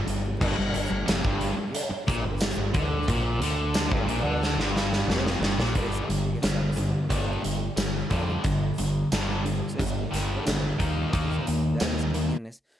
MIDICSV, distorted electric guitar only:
0, 0, Header, 1, 3, 480
1, 0, Start_track
1, 0, Key_signature, -2, "minor"
1, 0, Tempo, 670391
1, 287, Time_signature, 4, 2, 24, 8
1, 8868, End_track
2, 0, Start_track
2, 0, Title_t, "Distorted electric guitar"
2, 0, Program_c, 0, 30
2, 45, Note_on_c, 0, 43, 71
2, 238, Note_off_c, 0, 43, 0
2, 289, Note_on_c, 0, 43, 100
2, 401, Note_off_c, 0, 43, 0
2, 416, Note_on_c, 0, 43, 74
2, 521, Note_off_c, 0, 43, 0
2, 529, Note_on_c, 0, 43, 68
2, 636, Note_off_c, 0, 43, 0
2, 645, Note_on_c, 0, 43, 73
2, 756, Note_off_c, 0, 43, 0
2, 759, Note_on_c, 0, 41, 100
2, 876, Note_off_c, 0, 41, 0
2, 890, Note_on_c, 0, 43, 102
2, 1115, Note_off_c, 0, 43, 0
2, 1484, Note_on_c, 0, 46, 97
2, 1598, Note_off_c, 0, 46, 0
2, 1606, Note_on_c, 0, 43, 69
2, 1798, Note_off_c, 0, 43, 0
2, 1844, Note_on_c, 0, 43, 78
2, 1961, Note_on_c, 0, 50, 103
2, 1965, Note_off_c, 0, 43, 0
2, 2196, Note_off_c, 0, 50, 0
2, 2214, Note_on_c, 0, 46, 101
2, 2443, Note_off_c, 0, 46, 0
2, 2447, Note_on_c, 0, 50, 99
2, 2799, Note_off_c, 0, 50, 0
2, 2801, Note_on_c, 0, 43, 100
2, 2910, Note_on_c, 0, 46, 99
2, 2916, Note_off_c, 0, 43, 0
2, 3030, Note_off_c, 0, 46, 0
2, 3035, Note_on_c, 0, 50, 98
2, 3273, Note_off_c, 0, 50, 0
2, 3286, Note_on_c, 0, 43, 86
2, 3638, Note_off_c, 0, 43, 0
2, 3641, Note_on_c, 0, 41, 90
2, 3876, Note_off_c, 0, 41, 0
2, 3885, Note_on_c, 0, 43, 105
2, 3998, Note_off_c, 0, 43, 0
2, 4001, Note_on_c, 0, 46, 101
2, 4115, Note_on_c, 0, 43, 81
2, 4116, Note_off_c, 0, 46, 0
2, 4120, Note_on_c, 0, 50, 83
2, 4120, Note_on_c, 0, 55, 82
2, 4345, Note_off_c, 0, 50, 0
2, 4346, Note_off_c, 0, 43, 0
2, 4348, Note_off_c, 0, 55, 0
2, 4353, Note_on_c, 0, 50, 69
2, 4354, Note_on_c, 0, 43, 65
2, 4575, Note_off_c, 0, 50, 0
2, 4576, Note_off_c, 0, 43, 0
2, 4598, Note_on_c, 0, 43, 66
2, 4604, Note_on_c, 0, 50, 72
2, 4818, Note_off_c, 0, 43, 0
2, 4821, Note_off_c, 0, 50, 0
2, 4843, Note_on_c, 0, 43, 62
2, 4847, Note_on_c, 0, 50, 67
2, 5060, Note_off_c, 0, 43, 0
2, 5062, Note_off_c, 0, 50, 0
2, 5083, Note_on_c, 0, 50, 92
2, 5084, Note_on_c, 0, 43, 88
2, 5086, Note_on_c, 0, 55, 100
2, 5310, Note_off_c, 0, 50, 0
2, 5311, Note_off_c, 0, 43, 0
2, 5312, Note_off_c, 0, 55, 0
2, 5324, Note_on_c, 0, 43, 66
2, 5325, Note_on_c, 0, 50, 70
2, 5541, Note_off_c, 0, 43, 0
2, 5542, Note_off_c, 0, 50, 0
2, 5560, Note_on_c, 0, 50, 80
2, 5561, Note_on_c, 0, 43, 65
2, 5779, Note_off_c, 0, 50, 0
2, 5780, Note_off_c, 0, 43, 0
2, 5800, Note_on_c, 0, 43, 86
2, 5807, Note_on_c, 0, 50, 101
2, 5807, Note_on_c, 0, 55, 88
2, 6029, Note_off_c, 0, 43, 0
2, 6033, Note_off_c, 0, 50, 0
2, 6033, Note_off_c, 0, 55, 0
2, 6043, Note_on_c, 0, 43, 72
2, 6046, Note_on_c, 0, 50, 78
2, 6261, Note_off_c, 0, 43, 0
2, 6263, Note_off_c, 0, 50, 0
2, 6289, Note_on_c, 0, 43, 67
2, 6293, Note_on_c, 0, 50, 80
2, 6505, Note_off_c, 0, 43, 0
2, 6507, Note_off_c, 0, 50, 0
2, 6530, Note_on_c, 0, 43, 86
2, 6533, Note_on_c, 0, 50, 82
2, 6538, Note_on_c, 0, 55, 93
2, 6755, Note_off_c, 0, 43, 0
2, 6756, Note_off_c, 0, 50, 0
2, 6759, Note_off_c, 0, 55, 0
2, 6767, Note_on_c, 0, 50, 74
2, 6769, Note_on_c, 0, 43, 72
2, 6984, Note_off_c, 0, 50, 0
2, 6985, Note_off_c, 0, 43, 0
2, 7006, Note_on_c, 0, 43, 74
2, 7010, Note_on_c, 0, 50, 84
2, 7224, Note_off_c, 0, 43, 0
2, 7225, Note_off_c, 0, 50, 0
2, 7237, Note_on_c, 0, 50, 95
2, 7240, Note_on_c, 0, 43, 80
2, 7242, Note_on_c, 0, 55, 94
2, 7469, Note_off_c, 0, 50, 0
2, 7470, Note_off_c, 0, 43, 0
2, 7471, Note_off_c, 0, 55, 0
2, 7488, Note_on_c, 0, 43, 72
2, 7488, Note_on_c, 0, 50, 72
2, 7705, Note_off_c, 0, 43, 0
2, 7705, Note_off_c, 0, 50, 0
2, 7721, Note_on_c, 0, 51, 94
2, 7724, Note_on_c, 0, 58, 93
2, 7725, Note_on_c, 0, 63, 93
2, 7951, Note_off_c, 0, 51, 0
2, 7953, Note_off_c, 0, 58, 0
2, 7953, Note_off_c, 0, 63, 0
2, 7964, Note_on_c, 0, 51, 85
2, 7969, Note_on_c, 0, 58, 82
2, 7971, Note_on_c, 0, 63, 85
2, 8193, Note_off_c, 0, 51, 0
2, 8195, Note_off_c, 0, 58, 0
2, 8197, Note_off_c, 0, 63, 0
2, 8213, Note_on_c, 0, 51, 73
2, 8215, Note_on_c, 0, 58, 77
2, 8428, Note_off_c, 0, 51, 0
2, 8429, Note_off_c, 0, 58, 0
2, 8456, Note_on_c, 0, 51, 74
2, 8458, Note_on_c, 0, 58, 84
2, 8670, Note_off_c, 0, 51, 0
2, 8670, Note_off_c, 0, 58, 0
2, 8697, Note_on_c, 0, 51, 68
2, 8703, Note_on_c, 0, 58, 68
2, 8868, Note_off_c, 0, 51, 0
2, 8868, Note_off_c, 0, 58, 0
2, 8868, End_track
3, 0, Start_track
3, 0, Title_t, "Muted distorted electric guitar strokes"
3, 1123, Note_on_c, 9, 29, 53
3, 1195, Note_off_c, 9, 29, 0
3, 1361, Note_on_c, 9, 29, 52
3, 1433, Note_off_c, 9, 29, 0
3, 8868, End_track
0, 0, End_of_file